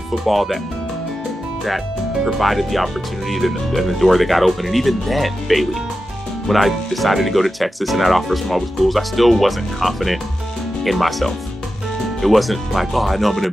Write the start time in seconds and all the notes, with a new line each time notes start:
Already playing: E3 G3 B3 E4
0.00 E4, high conga, maracas
0.07 E2
0.17 G4, muted steel-string acoustic guitar stroke, high bongo, high conga, maracas
0.34 E2 B4, high bongo, high conga, maracas
0.53 E3 G3 B3 E4, high bongo, low bongo, high conga, maracas
0.70 E2 E3 G3 B3 E4 E5, high bongo, high conga, maracas
0.88 A1 E3 G3 C#4 E4, high bongo, high conga, maracas
1.06 G3 C#4 E4 A4, high bongo, high conga, maracas
1.24 high bongo, high conga, maracas
1.42 A1 E4, high conga, maracas
1.51 A1
1.59 G4, muted steel-string acoustic guitar stroke, high bongo, high conga, maracas
1.78 G1 E5, high bongo, high conga, maracas
1.95 F#1 E3 G3 C#4 E4 D5, high bongo, low bongo, high conga, maracas
2.14 E1 G3 C#4 E4 G4 C#5, high bongo, maracas
2.31 E1 B2 D3 G3 B3 D4 E4, high bongo, high conga, long guiro, maracas
2.48 D3 G3 B3 E4 G4 B4, high bongo, high conga, maracas
2.67 high bongo, high conga, short guiro, maracas
2.85 E1 D4 A4, high conga, short guiro, maracas
2.95 E1
3.03 G4 B4, muted steel-string acoustic guitar stroke, high bongo, high conga, long guiro, maracas
3.21 E1 B4, high bongo, high conga, maracas
3.39 D3 G3 B3 E4, high bongo, low bongo, high conga, short guiro, maracas
3.57 E1 D3 G3 B3 E4 C#5, high bongo, high conga, short guiro, maracas
3.74 F#1 C#3 F#3 A3 C#5, high bongo, high conga, long guiro, maracas
3.78 C#4 F#4
3.93 F#3 A3 C#4 F#4 A4, high bongo, high conga, maracas
4.11 high bongo, high conga, short guiro, maracas
4.28 F#1 C#4 A4, high conga, short guiro, maracas
4.38 F#1
4.47 F#4, muted steel-string acoustic guitar stroke, high bongo, high conga, long guiro, maracas
4.64 F#1 C#5, high bongo, high conga, maracas
4.82 F#3 A3 C#4 F#4, high bongo, low bongo, high conga, short guiro, maracas
5.00 F#1 A3 C#4 D4 F#4, high bongo, high conga, short guiro, maracas
5.04 F#3
5.18 G1 D3 G3 A#3 D4 A4, high bongo, long guiro, maracas
5.37 G3 A#3 D4 A4, high bongo, high conga, maracas
5.54 high bongo, high conga, short guiro, maracas
5.72 G1 A#3, high conga, short guiro, maracas
5.81 G1
5.90 D4, muted steel-string acoustic guitar stroke, high bongo, high conga, long guiro, maracas
6.08 G1 G4, high bongo, high conga, maracas
6.26 G3 A#3 D4 A4, high bongo, low bongo, high conga, short guiro, maracas
6.43 G1 G3 A#3 D4 A4, high bongo, high conga, short guiro, maracas
6.61 A1 E3 A3 C#4 E4 A4 C#5, low bongo, high conga, long guiro, maracas
6.97 A1 E3 A3 C#4 E4 A4 C#5, low bongo, high conga, maracas
7.15 A1 E3 A3 C#4 E4 A4 C#5, low bongo, high conga, long guiro, maracas
7.87 A1 E3 A3 C#4 E4 A4 C#5, low bongo, high conga, long guiro, maracas
8.05 D2 D3 A3 C#4 F#4, high bongo, high conga, long guiro, maracas
8.23 A3 C#4 F#4, high bongo, high conga, maracas
8.32 D2
8.41 high bongo, high conga, short guiro, maracas
8.59 D2, high conga, short guiro, maracas
8.77 G1, muted steel-string acoustic guitar stroke, high bongo, high conga, long guiro, maracas
8.86 G1
8.95 A3, high bongo, high conga, maracas
9.12 D3 G3 B3 G4, high bongo, low bongo, high conga, short guiro, maracas
9.30 G2 G3 B3 D4 G4, high bongo, high conga, short guiro, maracas
9.48 E1 B2 D3 G3 B3 E4, high bongo, high conga, long guiro, maracas
9.67 D3 G3 B3 E4, high bongo, high conga, maracas
9.76 E1
9.84 G4, high bongo, high conga, short guiro, maracas
10.02 C#2 D4, high conga, short guiro, maracas
10.20 D2, muted steel-string acoustic guitar stroke, high bongo, high conga, long guiro, maracas
10.29 D2
10.38 A3, high bongo, high conga, maracas
10.56 D3 A3 C#4 F#4, high bongo, low bongo, high conga, short guiro, maracas
10.73 D3 A3 C#4 F#4, high bongo, high conga, short guiro, maracas
10.91 D2 D3 A3 C#4 F#4, high bongo, long guiro, maracas
11.10 A3 C#4 F#4, high bongo, high conga, maracas
11.19 D2
11.27 high bongo, high conga, short guiro, maracas
11.45 A1, high conga, short guiro, maracas
11.63 G1, muted steel-string acoustic guitar stroke, high bongo, high conga, long guiro, maracas
11.72 G1
11.81 A3, high bongo, high conga, maracas
12.00 D3 G3 B3 G4, high bongo, low bongo, high conga, short guiro, maracas
12.17 F#1 G3 B3 D4 G4, high bongo, short guiro, maracas
12.35 E1 B2 D3 G3 B3 E4, high bongo, high conga, long guiro, maracas
12.53 D3 G3 B3 E4, high bongo, high conga, maracas
12.62 E1
12.71 G4, high bongo, high conga, short guiro, maracas
12.89 E1 D4, high conga, short guiro, maracas
13.06 D2, muted steel-string acoustic guitar stroke, high bongo, high conga, long guiro, maracas
13.25 A3, high bongo, high conga, maracas